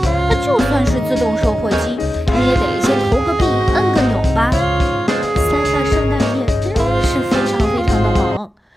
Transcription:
0.03 C#2 C#3 C#4 F4 C5 F5, kick, closed hi-hat
0.31 G#2 C#4 C5 F5, kick, closed hi-hat
0.58 G#1 C4 C#4 F4 G#4 C5 F5, snare, closed hi-hat
0.86 D#3 A#3 C#4 G#4 D#5, kick, closed hi-hat
0.90 D#4
1.15 D#2 C#4, closed hi-hat
1.41 C#4 G#4 D#5, muted upright bass stroke, kick, closed hi-hat
1.58 F2
1.69 D#2 A#3 C#4 D#4 G#4 D#5, snare, closed hi-hat
1.73 C#5
1.97 C#2 C#4 D#4 G#4 D#5, open hi-hat
2.14 D#2, closed hi-hat
2.27 G#1 G#2 C4 F4 G#4 C5 F5, kick, crash
2.31 F4
2.54 D#2 C4 D#4 G#4 F5, kick, closed hi-hat
2.83 G#2 C4 F4 G#4 C5 F5, snare, closed hi-hat
2.87 G4
2.98 snare
3.11 D#2 C4 G4 G#4 F5, kick, closed hi-hat
3.39 G#1 G#2 C4 D#4 F#4 G#4 C5 D#5 F#5, kick, closed hi-hat
3.68 G#2 C4 G#4 F#5, kick, closed hi-hat
3.96 G#1 G#3 A#3 C4 D#4 F#4 G#4 C5 F#5, snare, closed hi-hat
4.23 C2 C4 G#4 F#5, kick, closed hi-hat
4.51 C#2 C#3 C#4 F4 G#4 C5 C#5 F5, kick, closed hi-hat
4.78 G#2 C#4 C5 F5, kick, closed hi-hat
5.07 G#3 C#4 D#4 F4 G#4 C5 F5, snare, closed hi-hat
5.22 muted upright bass stroke, snare, closed hi-hat
5.35 D#2 D#3 C#4 F4 G#4 A#4 C#5 D#5, kick, closed hi-hat
5.63 C#2 C#4, closed hi-hat
5.91 G#1 C#4 G#4 D#5, kick, closed hi-hat
6.18 G#2 A#3 C#4 D#4 G#4 D#5, snare, closed hi-hat
6.23 C#5
6.47 G1 C#4 D#4 G#4 D#5, kick, closed hi-hat
6.62 closed hi-hat
6.74 G#1 G#2 C4 F4 G#4 C5 F5, kick, closed hi-hat
6.80 F4
7.03 D#2 C4 D#4 G#4 F5, kick, closed hi-hat
7.31 G#2 C4 F4 G4 G#4 C5 F5, snare, closed hi-hat
7.46 snare, closed hi-hat
7.60 D#2 C4 G4 G#4 F5, kick, snare, closed hi-hat
7.64 G#4
7.78 F4
7.87 G#1 G#2 F#3 C4 D#4 G#4 C5 F#5, kick, closed hi-hat
8.15 G#2 C4 G#4 F#5, kick, closed hi-hat
8.32 D#4

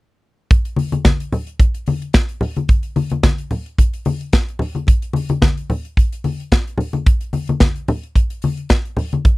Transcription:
0.51 kick, closed hi-hat
0.65 closed hi-hat
0.76 open hi-hat, muted conga, high conga
0.92 closed hi-hat, high conga
1.05 kick, snare, closed hi-hat, muted conga, high conga
1.20 closed hi-hat
1.32 open hi-hat, low conga
1.47 closed hi-hat
1.60 kick, closed hi-hat, muted conga
1.75 closed hi-hat
1.86 open hi-hat, muted conga, high conga
2.02 closed hi-hat
2.13 kick, snare, closed hi-hat, muted conga
2.29 closed hi-hat
2.41 open hi-hat, low conga
2.56 closed hi-hat, high conga
2.69 kick, closed hi-hat
2.83 closed hi-hat
2.96 open hi-hat, high conga
3.10 closed hi-hat, high conga
3.23 kick, snare, closed hi-hat, high conga
3.38 closed hi-hat
3.51 open hi-hat, muted conga, low conga
3.66 closed hi-hat
3.78 kick, closed hi-hat, muted conga
3.93 closed hi-hat
4.05 open hi-hat, muted conga, high conga
4.21 closed hi-hat
4.33 kick, snare, closed hi-hat, muted conga
4.48 closed hi-hat
4.59 open hi-hat, muted conga, low conga
4.75 closed hi-hat, high conga
4.87 kick, closed hi-hat, muted conga
5.02 closed hi-hat
5.13 open hi-hat, muted conga, high conga
5.29 closed hi-hat, high conga
5.42 kick, snare, closed hi-hat, muted conga, high conga
5.57 closed hi-hat
5.70 open hi-hat, muted conga, low conga
5.85 closed hi-hat
5.97 kick, closed hi-hat
6.12 closed hi-hat
6.24 open hi-hat, high conga
6.40 closed hi-hat
6.52 kick, snare, closed hi-hat, muted conga
6.67 closed hi-hat
6.78 open hi-hat, low conga
6.93 closed hi-hat, high conga
7.06 kick, closed hi-hat, muted conga
7.21 closed hi-hat
7.33 open hi-hat, muted conga, high conga
7.47 closed hi-hat, high conga
7.60 kick, snare, closed hi-hat, high conga
7.75 closed hi-hat
7.88 open hi-hat, muted conga, low conga
8.03 closed hi-hat
8.15 kick, closed hi-hat
8.30 closed hi-hat
8.42 open hi-hat, high conga
8.57 closed hi-hat
8.69 kick, snare, closed hi-hat, muted conga
8.85 closed hi-hat
8.97 open hi-hat, low conga
9.12 closed hi-hat, high conga
9.25 kick, closed hi-hat, muted conga

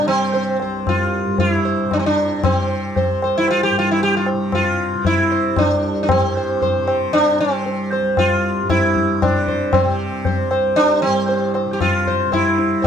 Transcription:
Already playing: C2 G2
0.00 C3
0.07 C4, tabla na
0.34 C5, tabla tin
0.60 C2 C5, tabla na
0.87 F4, tabla na, tabla ge
1.25 G2
1.38 F4, tabla tin, tabla ge
1.52 E4
1.65 C5
1.85 C3
1.91 D4, tabla na, tabla ge
1.99 C4
2.06 D4
2.44 C3 C4, tabla na, tabla ge
2.96 C5, tabla tin, tabla ge
3.08 C2
3.22 C5, tabla na
3.38 E4
3.48 F4, tabla na
3.63 G4
3.70 G2
3.79 F4
3.91 E4
4.01 G4, tabla tin
4.17 F4
4.26 tabla na
4.33 C3
4.52 F4, tabla na, tabla ge
4.94 C3
5.05 E4, tabla tin, tabla ge
5.31 C5
5.56 C2 D4, tabla na, tabla ge
6.03 D4
6.09 C4, tabla na, tabla ge
6.17 G2
6.37 C5
6.62 C5, tabla tin, tabla ge
6.78 C3
6.87 C5, tabla na
7.13 D4, tabla na
7.39 C3 C4
7.66 tabla tin
7.92 C5, tabla na
8.01 C2
8.17 F4, tabla na, tabla ge
8.63 G2
8.70 E4, tabla na, tabla ge
8.96 tabla ge
9.22 C3 D4, tabla na, tabla ge
9.48 C5, tabla ge
9.73 C4, tabla na, tabla ge
9.85 C3
10.25 C5, tabla tin, tabla ge
10.47 C2 C5, tabla na
10.76 D4, tabla na
11.02 C4
11.07 G2
11.28 C5, tabla tin
11.54 C5, tabla na
11.66 C3
11.73 G4
11.81 F4, tabla na, tabla ge
12.07 C5, tabla ge
12.27 C3
12.32 E4 C5, tabla na, tabla ge
12.58 tabla te
12.82 C5

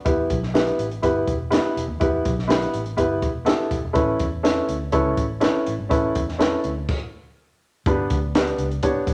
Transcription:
0.05 E2 B3 E4 G4 B4, kick, closed hi-hat
0.30 B1, kick, closed hi-hat
0.43 snare
0.54 B3 E4 G4 B4, snare, closed hi-hat
0.67 closed hi-hat
0.79 A1, closed hi-hat
0.91 closed hi-hat
1.02 G1 B3 E4 G4 B4, kick, closed hi-hat
1.27 E1, kick, closed hi-hat
1.50 B3 E4 G4 B4, snare, closed hi-hat
1.76 E1, closed hi-hat
1.88 D#2
2.00 E2 B3 E4 G4 B4, kick, closed hi-hat
2.25 B1, kick, closed hi-hat
2.39 snare
2.47 B3 E4 G4 B4, snare, closed hi-hat
2.62 closed hi-hat
2.74 A1, closed hi-hat
2.86 closed hi-hat
2.97 G1 B3 E4 G4 B4, kick, closed hi-hat
3.22 E1, kick, closed hi-hat
3.45 B3 E4 G4 A4, snare, closed hi-hat
3.71 E1, kick, closed hi-hat
3.84 E1
3.93 A1 C#4 E4 A4 B4, kick, closed hi-hat
4.19 E2, kick, closed hi-hat
4.43 C#4 E4 A4 B4, snare, closed hi-hat
4.69 D2, closed hi-hat
4.92 C#2 C#4 E4 A4 B4, kick, closed hi-hat
5.17 A1, kick, closed hi-hat
5.40 C#4 E4 A4 B4, snare, closed hi-hat
5.66 A1, closed hi-hat
5.79 G#1
5.89 A1 C#4 E4 A4 B4, kick, closed hi-hat
6.15 E2, kick, closed hi-hat
6.29 snare
6.39 C#4 E4 A4 B4, snare, closed hi-hat
6.64 D2, closed hi-hat
6.89 kick, crash
7.86 G1 B3 D4 G4 B4, kick, closed hi-hat
8.10 D2, kick, closed hi-hat
8.35 B3 D4 G4 B4, snare, closed hi-hat
8.47 closed hi-hat
8.58 C#2, closed hi-hat
8.71 closed hi-hat
8.83 B3 D4 G4 C#5, kick, closed hi-hat
8.95 muted fingered electric bass stroke
9.07 B1, kick, closed hi-hat

